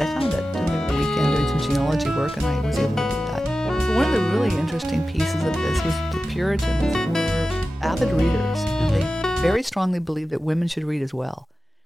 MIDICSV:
0, 0, Header, 1, 7, 480
1, 0, Start_track
1, 0, Tempo, 347826
1, 911, Time_signature, 4, 2, 24, 8
1, 13197, End_track
2, 0, Start_track
2, 0, Title_t, "Tenor saxophone"
2, 0, Program_c, 0, 66
2, 5, Note_on_c, 0, 63, 82
2, 315, Note_on_c, 0, 61, 81
2, 335, Note_off_c, 0, 63, 0
2, 747, Note_off_c, 0, 61, 0
2, 756, Note_on_c, 0, 63, 81
2, 935, Note_on_c, 0, 64, 90
2, 956, Note_off_c, 0, 63, 0
2, 1254, Note_on_c, 0, 68, 102
2, 1275, Note_off_c, 0, 64, 0
2, 2673, Note_off_c, 0, 68, 0
2, 3345, Note_on_c, 0, 59, 74
2, 3610, Note_off_c, 0, 59, 0
2, 3629, Note_on_c, 0, 57, 74
2, 3787, Note_off_c, 0, 57, 0
2, 3817, Note_on_c, 0, 61, 81
2, 3947, Note_off_c, 0, 61, 0
2, 4100, Note_on_c, 0, 59, 84
2, 4606, Note_on_c, 0, 61, 86
2, 4627, Note_off_c, 0, 59, 0
2, 4788, Note_on_c, 0, 63, 89
2, 4808, Note_off_c, 0, 61, 0
2, 5094, Note_on_c, 0, 66, 108
2, 5115, Note_off_c, 0, 63, 0
2, 6512, Note_off_c, 0, 66, 0
2, 7175, Note_on_c, 0, 64, 83
2, 7472, Note_on_c, 0, 63, 86
2, 7492, Note_off_c, 0, 64, 0
2, 7670, Note_on_c, 0, 66, 98
2, 7691, Note_off_c, 0, 63, 0
2, 7995, Note_on_c, 0, 64, 91
2, 8016, Note_off_c, 0, 66, 0
2, 8443, Note_off_c, 0, 64, 0
2, 8466, Note_on_c, 0, 66, 77
2, 8605, Note_off_c, 0, 66, 0
2, 9143, Note_on_c, 0, 64, 81
2, 9389, Note_off_c, 0, 64, 0
2, 9412, Note_on_c, 0, 62, 83
2, 9558, Note_off_c, 0, 62, 0
2, 9589, Note_on_c, 0, 66, 100
2, 9716, Note_off_c, 0, 66, 0
2, 9866, Note_on_c, 0, 64, 97
2, 10358, Note_on_c, 0, 66, 81
2, 10379, Note_off_c, 0, 64, 0
2, 10522, Note_off_c, 0, 66, 0
2, 11054, Note_on_c, 0, 61, 79
2, 11339, Note_on_c, 0, 59, 81
2, 11359, Note_off_c, 0, 61, 0
2, 11793, Note_on_c, 0, 63, 89
2, 11814, Note_off_c, 0, 59, 0
2, 12273, Note_on_c, 0, 61, 80
2, 12293, Note_off_c, 0, 63, 0
2, 12445, Note_on_c, 0, 64, 89
2, 12465, Note_off_c, 0, 61, 0
2, 12740, Note_off_c, 0, 64, 0
2, 12751, Note_on_c, 0, 66, 98
2, 13197, Note_off_c, 0, 66, 0
2, 13197, End_track
3, 0, Start_track
3, 0, Title_t, "Alto saxophone"
3, 0, Program_c, 1, 65
3, 1710, Note_on_c, 1, 61, 72
3, 1898, Note_on_c, 1, 59, 72
3, 1919, Note_off_c, 1, 61, 0
3, 2339, Note_off_c, 1, 59, 0
3, 2347, Note_on_c, 1, 61, 82
3, 2627, Note_on_c, 1, 62, 89
3, 2648, Note_off_c, 1, 61, 0
3, 2817, Note_off_c, 1, 62, 0
3, 2839, Note_on_c, 1, 64, 90
3, 3198, Note_off_c, 1, 64, 0
3, 5544, Note_on_c, 1, 63, 93
3, 5720, Note_on_c, 1, 59, 81
3, 5741, Note_off_c, 1, 63, 0
3, 6008, Note_on_c, 1, 61, 80
3, 6029, Note_off_c, 1, 59, 0
3, 6180, Note_on_c, 1, 63, 84
3, 6201, Note_off_c, 1, 61, 0
3, 6483, Note_on_c, 1, 59, 69
3, 6504, Note_off_c, 1, 63, 0
3, 6640, Note_off_c, 1, 59, 0
3, 6649, Note_on_c, 1, 61, 77
3, 7022, Note_off_c, 1, 61, 0
3, 13197, End_track
4, 0, Start_track
4, 0, Title_t, "Grand piano"
4, 0, Program_c, 2, 0
4, 738, Note_on_c, 2, 56, 70
4, 738, Note_on_c, 2, 59, 63
4, 747, Note_on_c, 2, 61, 64
4, 753, Note_on_c, 2, 62, 60
4, 763, Note_on_c, 2, 66, 79
4, 1357, Note_off_c, 2, 59, 0
4, 1358, Note_off_c, 2, 56, 0
4, 1362, Note_off_c, 2, 61, 0
4, 1365, Note_off_c, 2, 62, 0
4, 1370, Note_off_c, 2, 66, 0
4, 1675, Note_on_c, 2, 56, 65
4, 1680, Note_on_c, 2, 59, 60
4, 1683, Note_on_c, 2, 61, 64
4, 1695, Note_on_c, 2, 62, 61
4, 1701, Note_on_c, 2, 66, 74
4, 2306, Note_off_c, 2, 56, 0
4, 2308, Note_off_c, 2, 59, 0
4, 2310, Note_off_c, 2, 61, 0
4, 2316, Note_off_c, 2, 62, 0
4, 2319, Note_off_c, 2, 66, 0
4, 3763, Note_on_c, 2, 57, 63
4, 3769, Note_on_c, 2, 59, 57
4, 3770, Note_on_c, 2, 61, 59
4, 3782, Note_on_c, 2, 64, 62
4, 3783, Note_on_c, 2, 68, 73
4, 4498, Note_off_c, 2, 57, 0
4, 4501, Note_off_c, 2, 59, 0
4, 4502, Note_off_c, 2, 61, 0
4, 4507, Note_off_c, 2, 64, 0
4, 4508, Note_off_c, 2, 68, 0
4, 5031, Note_on_c, 2, 54, 67
4, 5039, Note_on_c, 2, 57, 56
4, 5039, Note_on_c, 2, 61, 59
4, 5053, Note_on_c, 2, 63, 58
4, 5061, Note_on_c, 2, 68, 71
4, 5201, Note_off_c, 2, 54, 0
4, 5205, Note_off_c, 2, 57, 0
4, 5205, Note_off_c, 2, 61, 0
4, 5212, Note_off_c, 2, 63, 0
4, 5216, Note_off_c, 2, 68, 0
4, 5501, Note_on_c, 2, 54, 69
4, 5510, Note_on_c, 2, 57, 66
4, 5519, Note_on_c, 2, 61, 64
4, 5520, Note_on_c, 2, 63, 66
4, 5520, Note_on_c, 2, 71, 73
4, 5676, Note_off_c, 2, 54, 0
4, 5680, Note_off_c, 2, 57, 0
4, 5685, Note_off_c, 2, 61, 0
4, 5686, Note_off_c, 2, 63, 0
4, 5686, Note_off_c, 2, 71, 0
4, 7445, Note_on_c, 2, 54, 57
4, 7457, Note_on_c, 2, 56, 54
4, 7457, Note_on_c, 2, 59, 54
4, 7466, Note_on_c, 2, 61, 53
4, 7477, Note_on_c, 2, 64, 62
4, 8070, Note_off_c, 2, 54, 0
4, 8076, Note_off_c, 2, 56, 0
4, 8076, Note_off_c, 2, 59, 0
4, 8081, Note_off_c, 2, 61, 0
4, 8086, Note_off_c, 2, 64, 0
4, 9368, Note_on_c, 2, 54, 73
4, 9373, Note_on_c, 2, 57, 69
4, 9380, Note_on_c, 2, 60, 67
4, 9386, Note_on_c, 2, 62, 67
4, 9399, Note_on_c, 2, 64, 81
4, 9992, Note_off_c, 2, 54, 0
4, 9994, Note_off_c, 2, 57, 0
4, 9998, Note_off_c, 2, 60, 0
4, 10001, Note_off_c, 2, 62, 0
4, 10007, Note_off_c, 2, 64, 0
4, 10802, Note_on_c, 2, 52, 69
4, 10812, Note_on_c, 2, 59, 67
4, 10814, Note_on_c, 2, 56, 66
4, 10823, Note_on_c, 2, 61, 66
4, 10824, Note_on_c, 2, 63, 77
4, 11255, Note_off_c, 2, 52, 0
4, 11256, Note_off_c, 2, 56, 0
4, 11262, Note_off_c, 2, 59, 0
4, 11262, Note_off_c, 2, 61, 0
4, 11268, Note_off_c, 2, 63, 0
4, 11276, Note_on_c, 2, 52, 70
4, 11277, Note_on_c, 2, 56, 64
4, 11283, Note_on_c, 2, 61, 69
4, 11286, Note_on_c, 2, 59, 70
4, 11300, Note_on_c, 2, 66, 79
4, 11444, Note_off_c, 2, 52, 0
4, 11444, Note_off_c, 2, 56, 0
4, 11447, Note_off_c, 2, 61, 0
4, 11449, Note_off_c, 2, 59, 0
4, 11456, Note_off_c, 2, 66, 0
4, 13197, End_track
5, 0, Start_track
5, 0, Title_t, "Upright bass"
5, 0, Program_c, 3, 32
5, 0, Note_on_c, 3, 39, 78
5, 417, Note_off_c, 3, 39, 0
5, 441, Note_on_c, 3, 42, 77
5, 901, Note_off_c, 3, 42, 0
5, 915, Note_on_c, 3, 40, 77
5, 1378, Note_off_c, 3, 40, 0
5, 1389, Note_on_c, 3, 38, 81
5, 1855, Note_off_c, 3, 38, 0
5, 1871, Note_on_c, 3, 35, 82
5, 2336, Note_off_c, 3, 35, 0
5, 2347, Note_on_c, 3, 34, 78
5, 2814, Note_off_c, 3, 34, 0
5, 2828, Note_on_c, 3, 33, 82
5, 3110, Note_off_c, 3, 33, 0
5, 3299, Note_on_c, 3, 37, 83
5, 3770, Note_off_c, 3, 37, 0
5, 3787, Note_on_c, 3, 32, 76
5, 4254, Note_off_c, 3, 32, 0
5, 4263, Note_on_c, 3, 33, 80
5, 4732, Note_off_c, 3, 33, 0
5, 4745, Note_on_c, 3, 35, 80
5, 5205, Note_off_c, 3, 35, 0
5, 5213, Note_on_c, 3, 37, 84
5, 5687, Note_off_c, 3, 37, 0
5, 5705, Note_on_c, 3, 44, 75
5, 6173, Note_off_c, 3, 44, 0
5, 6189, Note_on_c, 3, 42, 80
5, 6470, Note_off_c, 3, 42, 0
5, 6675, Note_on_c, 3, 40, 77
5, 7123, Note_off_c, 3, 40, 0
5, 7132, Note_on_c, 3, 42, 83
5, 7598, Note_off_c, 3, 42, 0
5, 7606, Note_on_c, 3, 40, 79
5, 8074, Note_off_c, 3, 40, 0
5, 8083, Note_on_c, 3, 39, 80
5, 8561, Note_off_c, 3, 39, 0
5, 8577, Note_on_c, 3, 38, 79
5, 9048, Note_off_c, 3, 38, 0
5, 9063, Note_on_c, 3, 35, 78
5, 9531, Note_off_c, 3, 35, 0
5, 9556, Note_on_c, 3, 33, 88
5, 10018, Note_off_c, 3, 33, 0
5, 10034, Note_on_c, 3, 30, 86
5, 10497, Note_off_c, 3, 30, 0
5, 10512, Note_on_c, 3, 37, 86
5, 10973, Note_off_c, 3, 37, 0
5, 10982, Note_on_c, 3, 35, 90
5, 11447, Note_off_c, 3, 35, 0
5, 11455, Note_on_c, 3, 32, 85
5, 11928, Note_off_c, 3, 32, 0
5, 11948, Note_on_c, 3, 35, 77
5, 12409, Note_off_c, 3, 35, 0
5, 12418, Note_on_c, 3, 34, 75
5, 12890, Note_off_c, 3, 34, 0
5, 12920, Note_on_c, 3, 37, 81
5, 13197, Note_off_c, 3, 37, 0
5, 13197, End_track
6, 0, Start_track
6, 0, Title_t, "Muted upright bass strokes"
6, 3135, Note_on_c, 9, 29, 36
6, 3273, Note_off_c, 9, 29, 0
6, 6495, Note_on_c, 9, 29, 37
6, 6633, Note_off_c, 9, 29, 0
6, 13197, End_track
7, 0, Start_track
7, 0, Title_t, "Drums"
7, 267, Note_on_c, 9, 38, 55
7, 405, Note_off_c, 9, 38, 0
7, 426, Note_on_c, 9, 44, 55
7, 426, Note_on_c, 9, 51, 65
7, 564, Note_off_c, 9, 44, 0
7, 564, Note_off_c, 9, 51, 0
7, 737, Note_on_c, 9, 51, 41
7, 875, Note_off_c, 9, 51, 0
7, 925, Note_on_c, 9, 51, 59
7, 1063, Note_off_c, 9, 51, 0
7, 1219, Note_on_c, 9, 36, 77
7, 1221, Note_on_c, 9, 49, 70
7, 1357, Note_off_c, 9, 36, 0
7, 1359, Note_off_c, 9, 49, 0
7, 1400, Note_on_c, 9, 44, 49
7, 1538, Note_off_c, 9, 44, 0
7, 1712, Note_on_c, 9, 51, 42
7, 1850, Note_off_c, 9, 51, 0
7, 1877, Note_on_c, 9, 51, 56
7, 2015, Note_off_c, 9, 51, 0
7, 2173, Note_on_c, 9, 38, 36
7, 2311, Note_off_c, 9, 38, 0
7, 2348, Note_on_c, 9, 44, 50
7, 2348, Note_on_c, 9, 51, 58
7, 2486, Note_off_c, 9, 44, 0
7, 2486, Note_off_c, 9, 51, 0
7, 2651, Note_on_c, 9, 51, 43
7, 2789, Note_off_c, 9, 51, 0
7, 2824, Note_on_c, 9, 51, 58
7, 2962, Note_off_c, 9, 51, 0
7, 3135, Note_on_c, 9, 38, 33
7, 3273, Note_off_c, 9, 38, 0
7, 3311, Note_on_c, 9, 44, 59
7, 3311, Note_on_c, 9, 51, 65
7, 3449, Note_off_c, 9, 44, 0
7, 3449, Note_off_c, 9, 51, 0
7, 3806, Note_on_c, 9, 51, 61
7, 3944, Note_off_c, 9, 51, 0
7, 4285, Note_on_c, 9, 44, 47
7, 4285, Note_on_c, 9, 51, 61
7, 4423, Note_off_c, 9, 44, 0
7, 4423, Note_off_c, 9, 51, 0
7, 4769, Note_on_c, 9, 51, 53
7, 4907, Note_off_c, 9, 51, 0
7, 5242, Note_on_c, 9, 44, 59
7, 5242, Note_on_c, 9, 51, 61
7, 5380, Note_off_c, 9, 44, 0
7, 5380, Note_off_c, 9, 51, 0
7, 5560, Note_on_c, 9, 51, 43
7, 5698, Note_off_c, 9, 51, 0
7, 5737, Note_on_c, 9, 51, 56
7, 5875, Note_off_c, 9, 51, 0
7, 6209, Note_on_c, 9, 44, 50
7, 6209, Note_on_c, 9, 51, 64
7, 6347, Note_off_c, 9, 44, 0
7, 6347, Note_off_c, 9, 51, 0
7, 6510, Note_on_c, 9, 51, 43
7, 6648, Note_off_c, 9, 51, 0
7, 6686, Note_on_c, 9, 51, 63
7, 6824, Note_off_c, 9, 51, 0
7, 7169, Note_on_c, 9, 44, 56
7, 7169, Note_on_c, 9, 51, 65
7, 7307, Note_off_c, 9, 44, 0
7, 7307, Note_off_c, 9, 51, 0
7, 7463, Note_on_c, 9, 51, 40
7, 7601, Note_off_c, 9, 51, 0
7, 7641, Note_on_c, 9, 51, 59
7, 7779, Note_off_c, 9, 51, 0
7, 7937, Note_on_c, 9, 36, 90
7, 7938, Note_on_c, 9, 49, 78
7, 8075, Note_off_c, 9, 36, 0
7, 8076, Note_off_c, 9, 49, 0
7, 8124, Note_on_c, 9, 44, 55
7, 8262, Note_off_c, 9, 44, 0
7, 8603, Note_on_c, 9, 51, 58
7, 8741, Note_off_c, 9, 51, 0
7, 9090, Note_on_c, 9, 44, 54
7, 9090, Note_on_c, 9, 51, 62
7, 9228, Note_off_c, 9, 44, 0
7, 9228, Note_off_c, 9, 51, 0
7, 9386, Note_on_c, 9, 51, 43
7, 9524, Note_off_c, 9, 51, 0
7, 9566, Note_on_c, 9, 51, 53
7, 9704, Note_off_c, 9, 51, 0
7, 10042, Note_on_c, 9, 44, 51
7, 10042, Note_on_c, 9, 51, 61
7, 10180, Note_off_c, 9, 44, 0
7, 10180, Note_off_c, 9, 51, 0
7, 10348, Note_on_c, 9, 38, 42
7, 10349, Note_on_c, 9, 51, 45
7, 10486, Note_off_c, 9, 38, 0
7, 10487, Note_off_c, 9, 51, 0
7, 10521, Note_on_c, 9, 51, 58
7, 10659, Note_off_c, 9, 51, 0
7, 10994, Note_on_c, 9, 44, 53
7, 10994, Note_on_c, 9, 51, 63
7, 11132, Note_off_c, 9, 44, 0
7, 11132, Note_off_c, 9, 51, 0
7, 11298, Note_on_c, 9, 49, 71
7, 11299, Note_on_c, 9, 36, 77
7, 11436, Note_off_c, 9, 49, 0
7, 11437, Note_off_c, 9, 36, 0
7, 11958, Note_on_c, 9, 44, 59
7, 11958, Note_on_c, 9, 51, 61
7, 12096, Note_off_c, 9, 44, 0
7, 12096, Note_off_c, 9, 51, 0
7, 12265, Note_on_c, 9, 51, 42
7, 12403, Note_off_c, 9, 51, 0
7, 12433, Note_on_c, 9, 51, 56
7, 12571, Note_off_c, 9, 51, 0
7, 12920, Note_on_c, 9, 44, 60
7, 12920, Note_on_c, 9, 51, 63
7, 13058, Note_off_c, 9, 44, 0
7, 13058, Note_off_c, 9, 51, 0
7, 13197, End_track
0, 0, End_of_file